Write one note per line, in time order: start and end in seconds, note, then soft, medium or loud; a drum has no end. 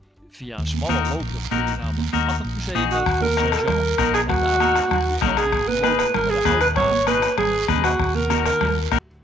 0.58 0.83 D#2 medium
0.58 long guiro medium
0.74 high conga medium
0.89 1.14 D#2 medium
0.89 1.11 D#4 medium
0.89 1.11 F#4 medium
0.89 1.11 A#4 medium
0.89 high conga medium
0.89 short guiro medium
1.05 short guiro medium
1.20 1.45 A#1 medium
1.20 long guiro medium
1.51 1.76 A#1 medium
1.51 1.73 D#4 medium
1.51 1.73 F#4 medium
1.51 1.73 A#4 medium
1.51 high conga medium
1.51 short guiro medium
1.67 short guiro medium
1.82 2.07 D#2 medium
1.82 long guiro medium
1.98 high conga medium
2.13 2.38 D#2 medium
2.13 2.35 D#4 medium
2.13 2.35 F#4 medium
2.13 2.35 A#4 medium
2.13 high conga medium
2.13 short guiro medium
2.29 short guiro medium
2.44 2.69 A#1 medium
2.44 long guiro medium
2.75 3.00 A#1 medium
2.75 2.97 D#4 medium
2.75 2.97 F#4 medium
2.75 2.97 G#4 medium
2.75 high conga medium
2.75 short guiro medium
2.91 3.20 F#4 medium
2.91 short guiro medium
3.06 3.56 D#2 medium
3.06 bombo low medium
3.06 bombo rim medium
3.06 long guiro medium
3.21 3.51 A#4 medium
3.21 high conga medium
3.37 3.59 D#4 medium
3.37 3.59 F#4 medium
3.37 3.59 A#4 medium
3.37 bombo rim medium
3.37 high conga medium
3.37 short guiro medium
3.52 4.11 A#4 medium
3.52 bombo rim medium
3.52 short guiro medium
3.68 3.93 D#2 loud
3.68 bombo rim medium
3.68 low conga medium
3.68 long guiro medium
3.98 4.30 A#1 medium
3.98 4.20 D#4 medium
3.98 4.20 F#4 medium
3.98 4.21 A#4 medium
3.98 bombo low medium
3.98 bombo rim medium
3.98 high conga medium
3.98 short guiro medium
4.14 4.21 G#4 medium
4.14 bombo rim medium
4.14 short guiro medium
4.29 4.79 D#2 medium
4.29 5.18 F#4 medium
4.29 bombo low medium
4.29 bombo rim medium
4.29 low conga medium
4.29 long guiro medium
4.60 4.82 D#4 medium
4.60 4.82 F#4 medium
4.60 4.83 A#4 medium
4.60 bombo rim medium
4.60 high conga medium
4.60 short guiro medium
4.76 bombo rim medium
4.76 short guiro medium
4.91 5.16 D#2 loud
4.91 bombo rim medium
4.91 low conga medium
4.91 long guiro medium
5.21 5.53 A#1 medium
5.21 5.43 D#4 medium
5.21 5.44 F#4 medium
5.21 5.44 A#4 medium
5.21 bombo low medium
5.21 bombo rim medium
5.21 high conga medium
5.21 low conga medium
5.21 short guiro medium
5.37 5.69 G#4 medium
5.37 bombo rim medium
5.37 short guiro medium
5.52 6.02 G#1 medium
5.52 bombo low medium
5.52 bombo rim medium
5.52 long guiro medium
5.68 5.99 B4 loud
5.68 high conga medium
5.83 6.05 D#4 medium
5.83 6.05 G#4 medium
5.83 6.05 B4 medium
5.83 bombo rim medium
5.83 high conga medium
5.83 short guiro medium
5.99 6.16 B4 medium
5.99 bombo rim medium
5.99 short guiro medium
6.14 6.39 G#1 medium
6.14 6.32 A#4 medium
6.14 bombo rim medium
6.14 low conga medium
6.14 long guiro medium
6.30 6.61 G#4 medium
6.45 6.78 D#2 medium
6.45 6.67 D#4 medium
6.45 6.67 G#4 medium
6.45 6.67 B4 medium
6.45 bombo low medium
6.45 bombo rim medium
6.45 high conga medium
6.45 short guiro medium
6.61 6.68 B4 medium
6.61 bombo rim medium
6.61 short guiro medium
6.76 7.25 G#1 medium
6.76 7.05 C#5 medium
6.76 bombo low medium
6.76 bombo rim medium
6.76 low conga medium
6.76 long guiro medium
6.92 high conga medium
7.07 7.28 D#4 medium
7.07 7.29 G#4 medium
7.07 7.36 B4 medium
7.07 7.29 B4 medium
7.07 bombo rim medium
7.07 high conga medium
7.07 short guiro medium
7.22 bombo rim medium
7.22 short guiro medium
7.38 7.62 G#1 loud
7.38 7.67 G#4 medium
7.38 bombo rim medium
7.38 low conga medium
7.38 long guiro medium
7.68 7.93 D#2 medium
7.68 7.90 D#4 medium
7.68 7.90 G#4 medium
7.68 7.90 B4 medium
7.68 bombo low medium
7.68 bombo rim medium
7.68 high conga medium
7.68 low conga medium
7.68 short guiro medium
7.84 8.17 F#4 medium
7.84 bombo rim medium
7.84 short guiro medium
7.99 8.49 D#2 medium
7.99 bombo low medium
7.99 bombo rim medium
7.99 long guiro medium
8.15 8.45 A#4 medium
8.15 high conga medium
8.30 8.52 D#4 medium
8.30 8.52 F#4 medium
8.30 8.52 A#4 medium
8.30 bombo rim medium
8.30 high conga medium
8.30 short guiro medium
8.46 8.78 A#4 medium
8.46 bombo rim medium
8.46 short guiro medium
8.61 8.86 D#2 loud
8.61 bombo rim medium
8.61 low conga medium
8.61 long guiro medium
8.91 8.99 A#1 medium
8.91 8.99 D#4 medium
8.91 8.99 F#4 medium
8.91 8.99 A#4 medium
8.91 bombo low medium
8.91 bombo rim medium
8.91 high conga medium
8.91 short guiro medium